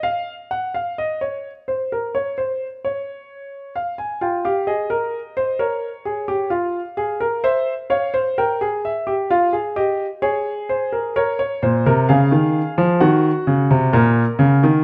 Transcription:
<<
  \new Staff \with { instrumentName = "Grand piano" } { \time 4/4 \key bes \minor \tempo 4 = 65 << { f''8 ges''16 f''16 ees''16 des''8 c''16 bes'16 des''16 c''8 des''4 | f''16 aes''16 g''16 f''16 ees''4 des''4 f''4 | e''8 f''8 g''8 e''8 f''8 ees''8 des''8 c''16 bes'16 | des''4 f''4 ges''2 | } \\ { r1 | r8 f'16 g'16 aes'16 bes'8 c''16 bes'8 aes'16 g'16 f'8 aes'16 bes'16 | c''8 des''16 c''16 bes'16 aes'8 g'16 f'16 aes'16 g'8 aes'4 | bes'16 des''16 c''16 bes'16 aes'4 ges'4 bes'4 | } >> }
  \new Staff \with { instrumentName = "Grand piano" } { \clef bass \time 4/4 \key bes \minor r1 | r1 | r1 | r8 bes,16 c16 des16 ees8 f16 ees8 des16 c16 bes,8 des16 ees16 | }
>>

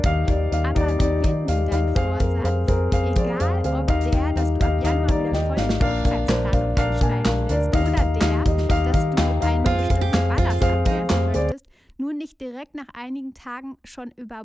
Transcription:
<<
  \new Staff \with { instrumentName = "Grand piano" } { \time 4/4 \key ees \major \tempo 4 = 125 <ees' g' f''>8 <ees' g' d''>8 <ees' g' f''>8 <ees' g' d''>8 <ees' g' d''>8 <ees' g' d''>8 <ees' g' f''>8 <ees' g' f''>8 | <c' aes' f''>8 <c' aes' bes'>8 <c' aes' f''>8 <c' aes' bes'>8 <c' aes' f''>8 <c' aes' d''>8 <c' aes' f''>8 <c' aes' f''>8 | <ees' g' f''>8 <ees' g' g''>8 <ees' g' f''>8 <ees' g' f''>8 <ees' g' f''>8 <ees' g' d'' bes''>8 <ees' g' ees'' g''>8 <ees' g' ees'' f''>8 | <d' bes' f''>8 <d' bes' f''>8 <d' bes' c''>8 <d' bes' f''>8 <d' bes' f''>8 <d' bes' aes''>8 <d' bes' f''>8 <d' bes' d''>8 |
<ees' g' f''>8 <ees' g' f''>8 <ees' g' f''>8 <ees' g' ees''>8 <ees' g' f''>8 <ees' g' ees'' f''>8 <ees' g' f'' g''>8 <ees' g' f'' bes''>8 | <c' aes' f''>8 <c' aes' f''>8 <c' aes' f''>8 <c' aes' f''>8 <c' aes' f''>8 <c' aes' f''>8 <c' aes' f''>8 <c' aes' d''>8 | }
  \new Staff \with { instrumentName = "Grand piano" } { \clef bass \time 4/4 \key ees \major ees4. r2 r8 | r1 | ees4. r2 r8 | bes,4. r2 r8 |
ees4. r2 r8 | r1 | }
  \new Staff \with { instrumentName = "Steel-string acoustic guitar" } { \time 4/4 \key ees \major r1 | r1 | r1 | r1 |
r1 | f'8 r16 g'16 r8 f'8. r16 ees'16 r4 r16 | }
  \new Staff \with { instrumentName = "Fingered electric bass" } { \clef bass \time 4/4 \key ees \major ees,8 ees,8 ees,8 ees,8 ees,8 ees8 ees,8 ees,8 | f,8 f,8 f,8 f,8 f,8 f8 f,8 d,8 | ees,8 ees,8 ees,8 ees,8 ees,8 ees8 ees,8 aes,,8 | bes,,8 bes,,8 bes,,8 bes,,8 bes,,8 bes,8 bes,,8 d,8 |
ees,8 ees,8 ees,8 ees,8 ees,8 ees8 ees,8 ees,8 | r8 f,8 f,8 f,8 f,8 f8 f,8 d,8 | }
  \new DrumStaff \with { instrumentName = "Drums" } \drummode { \time 4/4 <hh bd>8 <hh bd>8 hh8 <hh bd>16 hh16 <hh bd>8 <hh bd>8 hh8 hh8 | <hh bd>8 <hh bd>8 hh8 <hh bd>8 <hh bd>8 <hh bd>8 hh8 hh8 | <hh bd>16 hh16 <hh bd>8 hh8 <hh bd>8 hh8 <hh bd>8 sn8 sn16 sn16 | <cymc bd>8 <hh bd>8 <hc hh sn>8 <hh bd>8 <hh bd>8 <hh bd>8 <hc hh sn>8 hh8 |
<hh bd>16 hh16 <hh bd>8 <hc hh sn>8 <hh bd>16 sn16 <hh bd>8 <hh bd>8 <hc hh sn>8 hh8 | <hh bd>16 hh16 <hh bd>8 <hc hh sn>8 <hh bd>16 <hh sn>16 <hh bd>8 <hh bd>8 <hc hh sn>8 hh8 | }
>>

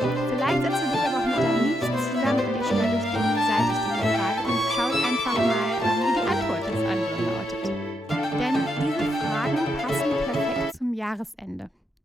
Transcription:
<<
  \new Staff \with { instrumentName = "Violin" } { \time 3/4 \key c \major \tempo 4 = 134 b'16 c''8 d''16 f''8 g''8 a''16 g''8 f''16 | e''4 d''16 c''8 e''16 d''16 c''8 b'16 | \key d \minor d''16 e''8 f''16 g''8 a''8 bes''16 g''8 f''16 | e''16 g''8 a''16 cis'''8 d'''8 e'''16 d'''8 cis'''16 |
e''16 f''8 g''16 a''8 bes''16 f''16 g''16 e''8 d''16 | cis''2 r4 | f''16 g''8 a''16 g''16 f''8 e''16 f''16 g''8 f''16 | e''16 g''8 f''16 e''16 cis''8 d''16 e''4 | }
  \new Staff \with { instrumentName = "Violin section" } { \time 3/4 \key c \major b'16 c''8 d''16 f''8 g''8 a''16 g''8 f''16 | e''4 d''16 c''8 e''16 d''16 c''8 b'16 | \key d \minor d''16 e''8 f''16 g''8 a''8 bes''16 g''8 f''16 | e''16 g''8 a''16 cis'''8 d'''8 e'''16 d'''8 cis'''16 |
e''16 f''8 g''16 a''8 bes''16 f''16 g''16 e''8 d''16 | cis''2 r4 | f''16 g''8 a''16 g''16 f''8 e''16 f''16 g''8 f''16 | e''16 g''8 f''16 e''16 cis''8 d''16 e''4 | }
  \new Staff \with { instrumentName = "Violin section" } { \time 3/4 \key c \major g'4 f'4 d'4~ | d'4 e'4 g'4 | \key d \minor bes'2 g'4 | a'4 cis''4 a'4 |
bes'4 c''4 bes'4 | a'2~ a'8 r8 | a'8 a'8 a'8 a'8 a'8 a'8 | a'8 a'8 a'8 a'8 a'8 a'8 | }
  \new Staff \with { instrumentName = "Viola section" } { \time 3/4 \key c \major d'4 d'4 f'4 | e'8 a8 b2 | \key d \minor bes4 d'2 | e'2. |
g'4 f'4 e'4 | e'2~ e'8 r8 | d'8 d'8 d'8 d'8 d'8 d'8 | e'8 e'8 e'8 e'8 e'8 e'8 | }
  \new Staff \with { instrumentName = "Harpsichord" } { \time 3/4 \key c \major <d' g'>2. | <c' e' g'>2. | \key d \minor <d' e' bes'>2. | <cis' e' a'>2. |
<bes d' f'>2 <bes e' g'>4 | <a e'>2. | r4 <a d' f'>4 <a d' f'>4 | r4 <a e' a'>4 <a e' a'>4 | }
  \new Staff \with { instrumentName = "Harpsichord" } { \clef bass \time 3/4 \key c \major b,4 c4 d4 | c4 b,4 a,4 | \key d \minor g,4 a,4 bes,4 | a,4 bes,4 cis4 |
bes,4 a,4 g,4 | a,4 bes,4 g,4 | d8 d8 d8 d8 d8 d8 | cis8 cis8 cis8 cis8 cis8 cis8 | }
  \new Staff \with { instrumentName = "Cello section" } { \clef bass \time 3/4 \key c \major b,4 c4 d4 | c4 b,4 a,4 | \key d \minor g,4 a,4 bes,4 | a,4 bes,4 cis4 |
bes,4 a,4 g,4 | a,4 bes,4 g,4 | d8 d8 d8 d8 d8 d8 | cis8 cis8 cis8 cis8 cis8 cis8 | }
>>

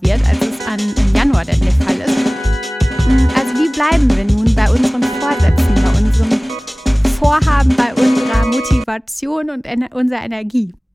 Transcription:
<<
  \new Staff \with { instrumentName = "Tonewheel organ" } { \time 4/4 \key gis \minor \tempo 4 = 163 r4. <gis fis' b'>16 r2 r16 | r4. <gis fis' b'>2~ <gis fis' b'>8~ | <gis fis' b'>4. <gis fis' b'>16 r2 r16 | r4. <gis fis' b'>2~ <gis fis' b'>8 |
r4. <b dis' cis''>16 r2 r16 | r4. <b dis' cis''>2~ <b dis' cis''>8 | }
  \new Staff \with { instrumentName = "Sub bass" } { \clef bass \time 4/4 \key gis \minor gis,,8 dis,16 r4. r16 gis,,8 dis,,16 r8. | gis,,8 dis,16 r4. r16 gis,,16 r4 r16 | gis,,8 dis,16 r4. r16 gis,,8 dis,,16 r8. | gis,,8 dis,16 r4. r16 dis,8. gis,,8. |
gis,,8 dis,16 r4. r16 gis,,8 dis,,16 r8. | gis,,8 dis,16 r4. r16 gis,,16 r4 r16 | }
  \new DrumStaff \with { instrumentName = "Drums" } \drummode { \time 4/4 <hh bd>16 sn16 hh16 sn16 <hh sn>16 sn16 hh16 hh16 hh16 hh16 <hh sn>16 hh16 <hh sn>8 <hh bd>16 hh16 | <hh bd>16 sn16 hh16 sn16 <hh sn>8 <hh sn>32 <hh sn>32 <hh sn>16 <hh sn>16 sn16 hh16 hh16 hh8 <hh bd>16 sn16 | <hh bd>16 sn16 hh16 sn16 <hh sn>16 sn16 hh16 hh16 hh16 hh16 <hh sn>16 hh16 <hh sn>8 <hh bd>16 hh16 | <hh bd>16 sn16 hh16 sn16 <hh sn>8 <hh sn>16 sn16 hh16 sn16 hh16 bd16 <hh sn>16 sn16 <hh sn>16 <hh sn>16 |
<hh bd>16 sn16 hh16 sn16 <hh sn>16 sn16 hh16 hh16 hh16 hh16 <hh sn>16 hh16 <hh sn>8 <hh bd>16 hh16 | <hh bd>16 sn16 hh16 sn16 <hh sn>8 <hh sn>32 <hh sn>32 <hh sn>16 <hh sn>16 sn16 hh16 hh16 hh8 <hh bd>16 sn16 | }
>>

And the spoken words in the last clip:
wird, als es an, im Januar denn der Fall ist. Mm, also wie bleiben wir nun bei unseren Vorsätzen, bei unseren Vorhaben, bei unserer Motivation und ener unserer Energie?